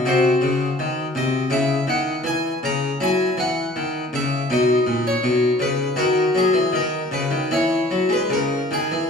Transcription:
<<
  \new Staff \with { instrumentName = "Harpsichord" } { \time 4/4 \key cis \dorian \tempo 4 = 80 << { c''4. ees''8 e''8 fis''8 gis''8 ais''8 | gis''8 fis''4 e''8 dis''8. cis''8. b'8 | ais'8 gis'8 ais'8 b'8 cis''8. b'16 ais'8 gis'8 | } \\ { ges'2 e'2 | e'2 dis'2 | fis'2 e'2 | } >> }
  \new Staff \with { instrumentName = "Harpsichord" } { \clef bass \time 4/4 \key cis \dorian c8 cis8 ees8 c8 cis8 dis8 e8 cis8 | fis8 e8 dis8 cis8 b,8 ais,8 b,8 cis8 | dis8 fis16 e16 dis8 cis16 dis16 e8 fis16 gis16 cis8 dis16 e16 | }
>>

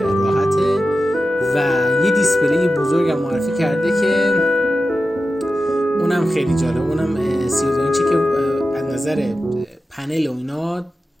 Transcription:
<<
  \new Staff \with { instrumentName = "Clarinet" } { \time 3/4 \key e \minor \tempo 4 = 56 \tuplet 3/2 { g'4 a'8 } b'4. g'8 | b'4. a'8 \tuplet 3/2 { gis'4 fis'8 } | \tuplet 3/2 { e'4 fis'8 } gis'4. r8 | }
  \new Staff \with { instrumentName = "Grand piano" } { \time 3/4 \key e \minor g,16 d16 b16 d'16 e'16 g'16 e'16 d'16 g'16 e'16 d'16 b16 | a,16 e16 gis16 cis'16 e'16 cis'16 e'16 cis'16 e'16 cis'16 gis16 e16 | e,16 b,16 gis16 cis'16 e'16 cis'16 e'16 cis'16 e'16 cis'16 gis16 b,16 | }
>>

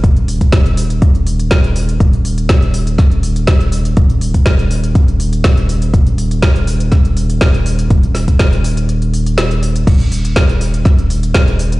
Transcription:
<<
  \new Staff \with { instrumentName = "Analog synth bass" } { \clef bass \time 4/4 \key c \phrygian \tempo 4 = 122 ees,,1 | ees,,1 | ees,,1 | ees,,1 |
ees,,1 | ees,,1 | }
  \new DrumStaff \with { instrumentName = "Drums" } \drummode { \time 4/4 <hh bd>16 hh16 hho16 <hh bd>16 <hh bd sn>16 hh16 hho16 hh16 <hh bd>16 hh16 hho16 hh16 <hh bd sn>16 hh16 hho16 hh16 | <hh bd>16 hh16 hho16 hh16 <hh bd sn>16 hh16 hho16 hh16 <hh bd sn>16 hh16 hho16 hh16 <hh bd sn>16 hh16 hho16 hh16 | <hh bd>16 hh16 hho16 <hh bd>16 <hh bd sn>16 hh16 hho16 hh16 <hh bd>16 hh16 hho16 hh16 <hh bd sn>16 hh16 hho16 hh16 | <hh bd>16 hh16 hho16 hh16 <hh bd sn>16 hh16 hho16 hh16 <hh bd sn>16 hh16 hho16 hh16 <hh bd sn>16 hh16 hho16 hh16 |
<hh bd>16 hh16 <hho sn>16 <hh bd>16 <hh bd sn>16 hh16 hho16 hh16 hh16 hh16 hho16 hh16 <hh sn>16 hh16 hho16 hh16 | <cymc hh bd>16 hh16 hho16 hh16 <hh bd sn>16 hh16 hho16 hh16 <hh bd sn>16 hh16 hho16 hh16 <hh bd sn>16 hh16 hho16 hh16 | }
>>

